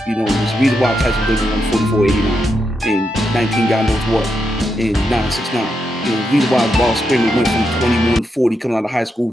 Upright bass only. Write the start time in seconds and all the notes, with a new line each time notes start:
0.29 A1
1.01 D1
1.72 D1
2.09 F1
2.45 D1
3.15 A1
3.88 D1
4.60 D1
4.95 F1
6.74 D2
7.45 E2